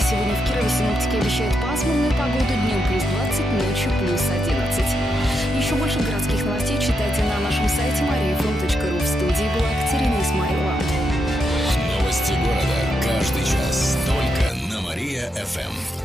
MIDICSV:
0, 0, Header, 1, 5, 480
1, 0, Start_track
1, 0, Tempo, 599401
1, 14, Time_signature, 4, 2, 24, 8
1, 11605, End_track
2, 0, Start_track
2, 0, Title_t, "Lead electric guitar"
2, 0, Program_c, 0, 29
2, 7, Note_on_c, 0, 78, 94
2, 238, Note_on_c, 0, 76, 86
2, 257, Note_off_c, 0, 78, 0
2, 467, Note_off_c, 0, 76, 0
2, 484, Note_on_c, 0, 74, 81
2, 718, Note_off_c, 0, 74, 0
2, 722, Note_on_c, 0, 76, 82
2, 965, Note_on_c, 0, 78, 86
2, 972, Note_off_c, 0, 76, 0
2, 1208, Note_on_c, 0, 71, 78
2, 1214, Note_off_c, 0, 78, 0
2, 1446, Note_on_c, 0, 74, 86
2, 1454, Note_off_c, 0, 71, 0
2, 1692, Note_off_c, 0, 74, 0
2, 1695, Note_on_c, 0, 76, 88
2, 1929, Note_on_c, 0, 78, 94
2, 1937, Note_off_c, 0, 76, 0
2, 2150, Note_off_c, 0, 78, 0
2, 2175, Note_on_c, 0, 78, 94
2, 2417, Note_off_c, 0, 78, 0
2, 2417, Note_on_c, 0, 76, 81
2, 2646, Note_off_c, 0, 76, 0
2, 2649, Note_on_c, 0, 74, 86
2, 2893, Note_off_c, 0, 74, 0
2, 2896, Note_on_c, 0, 71, 82
2, 3127, Note_off_c, 0, 71, 0
2, 3136, Note_on_c, 0, 71, 78
2, 3358, Note_on_c, 0, 74, 86
2, 3377, Note_off_c, 0, 71, 0
2, 3599, Note_off_c, 0, 74, 0
2, 3602, Note_on_c, 0, 76, 93
2, 4560, Note_on_c, 0, 71, 87
2, 4591, Note_off_c, 0, 76, 0
2, 5037, Note_off_c, 0, 71, 0
2, 5047, Note_on_c, 0, 71, 79
2, 5282, Note_on_c, 0, 74, 89
2, 5292, Note_off_c, 0, 71, 0
2, 5525, Note_off_c, 0, 74, 0
2, 5528, Note_on_c, 0, 76, 82
2, 5767, Note_on_c, 0, 78, 98
2, 5773, Note_off_c, 0, 76, 0
2, 5996, Note_off_c, 0, 78, 0
2, 6006, Note_on_c, 0, 78, 90
2, 6250, Note_on_c, 0, 76, 87
2, 6253, Note_off_c, 0, 78, 0
2, 6493, Note_off_c, 0, 76, 0
2, 6497, Note_on_c, 0, 74, 90
2, 6725, Note_on_c, 0, 69, 84
2, 6738, Note_off_c, 0, 74, 0
2, 6966, Note_off_c, 0, 69, 0
2, 6969, Note_on_c, 0, 72, 87
2, 7207, Note_on_c, 0, 74, 92
2, 7215, Note_off_c, 0, 72, 0
2, 7443, Note_off_c, 0, 74, 0
2, 7447, Note_on_c, 0, 76, 88
2, 7682, Note_on_c, 0, 78, 104
2, 7694, Note_off_c, 0, 76, 0
2, 7924, Note_off_c, 0, 78, 0
2, 7927, Note_on_c, 0, 79, 103
2, 8165, Note_off_c, 0, 79, 0
2, 8168, Note_on_c, 0, 81, 91
2, 8411, Note_off_c, 0, 81, 0
2, 8414, Note_on_c, 0, 78, 91
2, 8635, Note_off_c, 0, 78, 0
2, 8644, Note_on_c, 0, 78, 93
2, 8893, Note_on_c, 0, 72, 88
2, 8895, Note_off_c, 0, 78, 0
2, 9127, Note_on_c, 0, 74, 100
2, 9139, Note_off_c, 0, 72, 0
2, 9352, Note_off_c, 0, 74, 0
2, 9378, Note_on_c, 0, 76, 93
2, 9618, Note_on_c, 0, 78, 101
2, 9622, Note_off_c, 0, 76, 0
2, 9851, Note_off_c, 0, 78, 0
2, 9861, Note_on_c, 0, 78, 97
2, 10104, Note_off_c, 0, 78, 0
2, 10111, Note_on_c, 0, 76, 95
2, 10343, Note_off_c, 0, 76, 0
2, 10346, Note_on_c, 0, 74, 90
2, 10581, Note_on_c, 0, 71, 89
2, 10587, Note_off_c, 0, 74, 0
2, 10816, Note_off_c, 0, 71, 0
2, 10819, Note_on_c, 0, 72, 89
2, 11062, Note_on_c, 0, 74, 98
2, 11064, Note_off_c, 0, 72, 0
2, 11282, Note_off_c, 0, 74, 0
2, 11291, Note_on_c, 0, 76, 96
2, 11605, Note_off_c, 0, 76, 0
2, 11605, End_track
3, 0, Start_track
3, 0, Title_t, "Overdriven electric guitar"
3, 0, Program_c, 1, 29
3, 5, Note_on_c, 1, 47, 81
3, 13, Note_on_c, 1, 54, 78
3, 20, Note_on_c, 1, 59, 85
3, 24, Note_on_c, 1, 62, 86
3, 27, Note_on_c, 1, 66, 85
3, 1668, Note_off_c, 1, 47, 0
3, 1672, Note_off_c, 1, 54, 0
3, 1673, Note_off_c, 1, 66, 0
3, 1682, Note_on_c, 1, 66, 84
3, 1687, Note_off_c, 1, 62, 0
3, 1689, Note_off_c, 1, 59, 0
3, 1691, Note_on_c, 1, 62, 88
3, 1692, Note_on_c, 1, 59, 74
3, 1698, Note_on_c, 1, 54, 75
3, 1706, Note_on_c, 1, 47, 71
3, 1910, Note_off_c, 1, 66, 0
3, 1918, Note_off_c, 1, 54, 0
3, 1921, Note_off_c, 1, 47, 0
3, 1921, Note_on_c, 1, 43, 78
3, 1926, Note_on_c, 1, 50, 80
3, 1932, Note_off_c, 1, 59, 0
3, 1932, Note_on_c, 1, 55, 73
3, 1933, Note_off_c, 1, 62, 0
3, 1935, Note_on_c, 1, 59, 86
3, 1936, Note_on_c, 1, 62, 92
3, 1940, Note_on_c, 1, 67, 88
3, 3586, Note_off_c, 1, 43, 0
3, 3588, Note_off_c, 1, 50, 0
3, 3590, Note_off_c, 1, 67, 0
3, 3591, Note_off_c, 1, 55, 0
3, 3593, Note_off_c, 1, 59, 0
3, 3600, Note_on_c, 1, 67, 77
3, 3601, Note_off_c, 1, 62, 0
3, 3604, Note_on_c, 1, 62, 72
3, 3611, Note_on_c, 1, 59, 71
3, 3615, Note_on_c, 1, 55, 72
3, 3617, Note_on_c, 1, 50, 69
3, 3622, Note_on_c, 1, 43, 68
3, 3823, Note_off_c, 1, 43, 0
3, 3826, Note_off_c, 1, 50, 0
3, 3827, Note_off_c, 1, 67, 0
3, 3832, Note_off_c, 1, 59, 0
3, 3832, Note_on_c, 1, 43, 75
3, 3834, Note_off_c, 1, 55, 0
3, 3836, Note_on_c, 1, 50, 78
3, 3844, Note_on_c, 1, 55, 82
3, 3847, Note_on_c, 1, 59, 82
3, 3848, Note_off_c, 1, 62, 0
3, 3851, Note_on_c, 1, 62, 91
3, 3853, Note_on_c, 1, 67, 84
3, 5503, Note_off_c, 1, 67, 0
3, 5504, Note_off_c, 1, 43, 0
3, 5506, Note_off_c, 1, 50, 0
3, 5510, Note_off_c, 1, 55, 0
3, 5512, Note_off_c, 1, 59, 0
3, 5512, Note_off_c, 1, 62, 0
3, 5512, Note_on_c, 1, 67, 76
3, 5516, Note_on_c, 1, 62, 80
3, 5521, Note_on_c, 1, 59, 77
3, 5526, Note_on_c, 1, 55, 82
3, 5531, Note_on_c, 1, 50, 61
3, 5535, Note_on_c, 1, 43, 65
3, 5744, Note_off_c, 1, 67, 0
3, 5746, Note_off_c, 1, 50, 0
3, 5748, Note_off_c, 1, 59, 0
3, 5751, Note_off_c, 1, 55, 0
3, 5755, Note_off_c, 1, 43, 0
3, 5756, Note_on_c, 1, 50, 74
3, 5762, Note_on_c, 1, 57, 73
3, 5767, Note_off_c, 1, 62, 0
3, 5770, Note_on_c, 1, 62, 81
3, 5777, Note_on_c, 1, 66, 78
3, 7427, Note_off_c, 1, 66, 0
3, 7429, Note_off_c, 1, 50, 0
3, 7432, Note_off_c, 1, 57, 0
3, 7436, Note_off_c, 1, 62, 0
3, 7437, Note_on_c, 1, 66, 89
3, 7447, Note_on_c, 1, 62, 85
3, 7453, Note_on_c, 1, 57, 73
3, 7462, Note_on_c, 1, 50, 68
3, 7668, Note_off_c, 1, 66, 0
3, 7673, Note_off_c, 1, 50, 0
3, 7673, Note_off_c, 1, 62, 0
3, 7676, Note_off_c, 1, 57, 0
3, 7683, Note_on_c, 1, 50, 80
3, 7690, Note_on_c, 1, 57, 83
3, 7700, Note_on_c, 1, 62, 76
3, 7702, Note_on_c, 1, 66, 90
3, 9343, Note_off_c, 1, 66, 0
3, 9353, Note_on_c, 1, 66, 82
3, 9354, Note_off_c, 1, 50, 0
3, 9354, Note_off_c, 1, 62, 0
3, 9358, Note_off_c, 1, 57, 0
3, 9363, Note_on_c, 1, 62, 85
3, 9369, Note_on_c, 1, 57, 73
3, 9374, Note_on_c, 1, 50, 69
3, 9588, Note_off_c, 1, 66, 0
3, 9593, Note_off_c, 1, 62, 0
3, 9596, Note_off_c, 1, 57, 0
3, 9599, Note_off_c, 1, 50, 0
3, 9599, Note_on_c, 1, 48, 86
3, 9608, Note_on_c, 1, 52, 79
3, 9614, Note_on_c, 1, 55, 74
3, 9621, Note_on_c, 1, 60, 90
3, 9621, Note_on_c, 1, 67, 93
3, 11274, Note_off_c, 1, 48, 0
3, 11279, Note_off_c, 1, 52, 0
3, 11279, Note_off_c, 1, 67, 0
3, 11282, Note_off_c, 1, 55, 0
3, 11285, Note_off_c, 1, 60, 0
3, 11289, Note_on_c, 1, 67, 78
3, 11298, Note_on_c, 1, 60, 80
3, 11305, Note_on_c, 1, 55, 71
3, 11311, Note_on_c, 1, 52, 75
3, 11314, Note_on_c, 1, 48, 69
3, 11517, Note_off_c, 1, 48, 0
3, 11518, Note_off_c, 1, 67, 0
3, 11522, Note_off_c, 1, 60, 0
3, 11523, Note_off_c, 1, 52, 0
3, 11526, Note_off_c, 1, 55, 0
3, 11527, Note_on_c, 1, 48, 85
3, 11533, Note_on_c, 1, 52, 83
3, 11538, Note_on_c, 1, 55, 85
3, 11545, Note_on_c, 1, 60, 88
3, 11547, Note_on_c, 1, 67, 85
3, 11605, Note_off_c, 1, 48, 0
3, 11605, Note_off_c, 1, 52, 0
3, 11605, Note_off_c, 1, 55, 0
3, 11605, Note_off_c, 1, 60, 0
3, 11605, Note_off_c, 1, 67, 0
3, 11605, End_track
4, 0, Start_track
4, 0, Title_t, "Fingered electric bass"
4, 0, Program_c, 2, 33
4, 15, Note_on_c, 2, 35, 77
4, 232, Note_off_c, 2, 35, 0
4, 252, Note_on_c, 2, 35, 88
4, 470, Note_off_c, 2, 35, 0
4, 496, Note_on_c, 2, 35, 90
4, 712, Note_off_c, 2, 35, 0
4, 733, Note_on_c, 2, 35, 84
4, 950, Note_off_c, 2, 35, 0
4, 981, Note_on_c, 2, 35, 88
4, 1421, Note_off_c, 2, 35, 0
4, 1459, Note_on_c, 2, 35, 84
4, 1672, Note_off_c, 2, 35, 0
4, 1689, Note_on_c, 2, 35, 78
4, 1906, Note_off_c, 2, 35, 0
4, 1927, Note_on_c, 2, 31, 79
4, 2145, Note_off_c, 2, 31, 0
4, 2175, Note_on_c, 2, 31, 83
4, 2389, Note_off_c, 2, 31, 0
4, 2410, Note_on_c, 2, 31, 94
4, 2626, Note_off_c, 2, 31, 0
4, 2646, Note_on_c, 2, 31, 81
4, 2864, Note_off_c, 2, 31, 0
4, 2890, Note_on_c, 2, 31, 86
4, 3334, Note_off_c, 2, 31, 0
4, 3364, Note_on_c, 2, 31, 84
4, 3582, Note_off_c, 2, 31, 0
4, 3603, Note_on_c, 2, 31, 80
4, 3821, Note_off_c, 2, 31, 0
4, 3844, Note_on_c, 2, 31, 79
4, 4062, Note_off_c, 2, 31, 0
4, 4087, Note_on_c, 2, 31, 87
4, 4304, Note_off_c, 2, 31, 0
4, 4328, Note_on_c, 2, 31, 84
4, 4544, Note_off_c, 2, 31, 0
4, 4565, Note_on_c, 2, 31, 79
4, 4783, Note_off_c, 2, 31, 0
4, 4806, Note_on_c, 2, 31, 81
4, 5253, Note_off_c, 2, 31, 0
4, 5284, Note_on_c, 2, 31, 86
4, 5503, Note_off_c, 2, 31, 0
4, 5521, Note_on_c, 2, 36, 78
4, 5760, Note_off_c, 2, 36, 0
4, 5760, Note_on_c, 2, 38, 80
4, 5981, Note_off_c, 2, 38, 0
4, 6008, Note_on_c, 2, 38, 89
4, 6225, Note_off_c, 2, 38, 0
4, 6242, Note_on_c, 2, 38, 85
4, 6463, Note_off_c, 2, 38, 0
4, 6482, Note_on_c, 2, 38, 73
4, 6703, Note_off_c, 2, 38, 0
4, 6726, Note_on_c, 2, 38, 86
4, 7175, Note_off_c, 2, 38, 0
4, 7212, Note_on_c, 2, 38, 82
4, 7429, Note_off_c, 2, 38, 0
4, 7447, Note_on_c, 2, 38, 75
4, 7667, Note_off_c, 2, 38, 0
4, 7686, Note_on_c, 2, 38, 81
4, 7906, Note_off_c, 2, 38, 0
4, 7934, Note_on_c, 2, 38, 94
4, 8150, Note_off_c, 2, 38, 0
4, 8173, Note_on_c, 2, 38, 92
4, 8390, Note_off_c, 2, 38, 0
4, 8405, Note_on_c, 2, 38, 78
4, 8626, Note_off_c, 2, 38, 0
4, 8651, Note_on_c, 2, 38, 81
4, 9099, Note_off_c, 2, 38, 0
4, 9135, Note_on_c, 2, 38, 83
4, 9352, Note_off_c, 2, 38, 0
4, 9372, Note_on_c, 2, 35, 84
4, 9591, Note_off_c, 2, 35, 0
4, 9613, Note_on_c, 2, 36, 72
4, 9831, Note_off_c, 2, 36, 0
4, 9860, Note_on_c, 2, 36, 89
4, 10075, Note_off_c, 2, 36, 0
4, 10098, Note_on_c, 2, 36, 88
4, 10315, Note_off_c, 2, 36, 0
4, 10341, Note_on_c, 2, 36, 80
4, 10557, Note_off_c, 2, 36, 0
4, 10577, Note_on_c, 2, 36, 91
4, 11024, Note_off_c, 2, 36, 0
4, 11057, Note_on_c, 2, 36, 83
4, 11275, Note_off_c, 2, 36, 0
4, 11296, Note_on_c, 2, 36, 79
4, 11515, Note_off_c, 2, 36, 0
4, 11537, Note_on_c, 2, 36, 73
4, 11605, Note_off_c, 2, 36, 0
4, 11605, End_track
5, 0, Start_track
5, 0, Title_t, "Drums"
5, 10, Note_on_c, 9, 46, 59
5, 11, Note_on_c, 9, 36, 115
5, 90, Note_off_c, 9, 46, 0
5, 91, Note_off_c, 9, 36, 0
5, 370, Note_on_c, 9, 36, 78
5, 450, Note_off_c, 9, 36, 0
5, 491, Note_on_c, 9, 46, 53
5, 571, Note_off_c, 9, 46, 0
5, 968, Note_on_c, 9, 46, 48
5, 976, Note_on_c, 9, 38, 105
5, 1049, Note_off_c, 9, 46, 0
5, 1056, Note_off_c, 9, 38, 0
5, 1208, Note_on_c, 9, 36, 83
5, 1288, Note_off_c, 9, 36, 0
5, 1450, Note_on_c, 9, 46, 52
5, 1530, Note_off_c, 9, 46, 0
5, 1686, Note_on_c, 9, 36, 87
5, 1766, Note_off_c, 9, 36, 0
5, 1921, Note_on_c, 9, 46, 52
5, 1925, Note_on_c, 9, 36, 108
5, 2001, Note_off_c, 9, 46, 0
5, 2005, Note_off_c, 9, 36, 0
5, 2285, Note_on_c, 9, 36, 80
5, 2365, Note_off_c, 9, 36, 0
5, 2401, Note_on_c, 9, 46, 51
5, 2481, Note_off_c, 9, 46, 0
5, 2880, Note_on_c, 9, 46, 54
5, 2887, Note_on_c, 9, 38, 105
5, 2960, Note_off_c, 9, 46, 0
5, 2967, Note_off_c, 9, 38, 0
5, 3122, Note_on_c, 9, 36, 80
5, 3202, Note_off_c, 9, 36, 0
5, 3250, Note_on_c, 9, 38, 33
5, 3330, Note_off_c, 9, 38, 0
5, 3362, Note_on_c, 9, 46, 57
5, 3442, Note_off_c, 9, 46, 0
5, 3601, Note_on_c, 9, 36, 80
5, 3681, Note_off_c, 9, 36, 0
5, 3841, Note_on_c, 9, 36, 109
5, 3841, Note_on_c, 9, 46, 58
5, 3921, Note_off_c, 9, 36, 0
5, 3921, Note_off_c, 9, 46, 0
5, 4200, Note_on_c, 9, 36, 85
5, 4280, Note_off_c, 9, 36, 0
5, 4320, Note_on_c, 9, 46, 52
5, 4401, Note_off_c, 9, 46, 0
5, 4795, Note_on_c, 9, 46, 50
5, 4803, Note_on_c, 9, 38, 102
5, 4875, Note_off_c, 9, 46, 0
5, 4883, Note_off_c, 9, 38, 0
5, 5039, Note_on_c, 9, 36, 76
5, 5119, Note_off_c, 9, 36, 0
5, 5281, Note_on_c, 9, 46, 53
5, 5362, Note_off_c, 9, 46, 0
5, 5519, Note_on_c, 9, 36, 79
5, 5599, Note_off_c, 9, 36, 0
5, 5758, Note_on_c, 9, 46, 57
5, 5759, Note_on_c, 9, 36, 108
5, 5838, Note_off_c, 9, 46, 0
5, 5839, Note_off_c, 9, 36, 0
5, 6120, Note_on_c, 9, 36, 79
5, 6200, Note_off_c, 9, 36, 0
5, 6240, Note_on_c, 9, 46, 49
5, 6320, Note_off_c, 9, 46, 0
5, 6719, Note_on_c, 9, 46, 47
5, 6726, Note_on_c, 9, 38, 98
5, 6799, Note_off_c, 9, 46, 0
5, 6806, Note_off_c, 9, 38, 0
5, 6962, Note_on_c, 9, 36, 79
5, 7042, Note_off_c, 9, 36, 0
5, 7204, Note_on_c, 9, 46, 59
5, 7284, Note_off_c, 9, 46, 0
5, 7444, Note_on_c, 9, 36, 78
5, 7524, Note_off_c, 9, 36, 0
5, 7683, Note_on_c, 9, 46, 61
5, 7684, Note_on_c, 9, 36, 110
5, 7763, Note_off_c, 9, 46, 0
5, 7764, Note_off_c, 9, 36, 0
5, 8045, Note_on_c, 9, 36, 87
5, 8125, Note_off_c, 9, 36, 0
5, 8168, Note_on_c, 9, 46, 53
5, 8248, Note_off_c, 9, 46, 0
5, 8649, Note_on_c, 9, 46, 54
5, 8656, Note_on_c, 9, 38, 101
5, 8729, Note_off_c, 9, 46, 0
5, 8736, Note_off_c, 9, 38, 0
5, 8889, Note_on_c, 9, 36, 85
5, 8969, Note_off_c, 9, 36, 0
5, 9018, Note_on_c, 9, 38, 30
5, 9098, Note_off_c, 9, 38, 0
5, 9133, Note_on_c, 9, 46, 55
5, 9213, Note_off_c, 9, 46, 0
5, 9370, Note_on_c, 9, 36, 84
5, 9450, Note_off_c, 9, 36, 0
5, 9610, Note_on_c, 9, 36, 109
5, 9612, Note_on_c, 9, 46, 51
5, 9691, Note_off_c, 9, 36, 0
5, 9692, Note_off_c, 9, 46, 0
5, 9971, Note_on_c, 9, 36, 80
5, 10051, Note_off_c, 9, 36, 0
5, 10092, Note_on_c, 9, 46, 51
5, 10173, Note_off_c, 9, 46, 0
5, 10574, Note_on_c, 9, 46, 48
5, 10581, Note_on_c, 9, 38, 112
5, 10654, Note_off_c, 9, 46, 0
5, 10661, Note_off_c, 9, 38, 0
5, 10814, Note_on_c, 9, 36, 85
5, 10894, Note_off_c, 9, 36, 0
5, 11057, Note_on_c, 9, 46, 55
5, 11137, Note_off_c, 9, 46, 0
5, 11294, Note_on_c, 9, 36, 82
5, 11374, Note_off_c, 9, 36, 0
5, 11535, Note_on_c, 9, 36, 109
5, 11535, Note_on_c, 9, 46, 56
5, 11605, Note_off_c, 9, 36, 0
5, 11605, Note_off_c, 9, 46, 0
5, 11605, End_track
0, 0, End_of_file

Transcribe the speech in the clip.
Сегодня в Кирове синоптики обещают пасмурную погоду днем плюс 20, ночью плюс 11. Еще больше городских новостей читайте на нашем сайте mariafm.ru. В студии была Катерина Исмайлова. Новости города. Каждый час. Только на Мария-ФМ.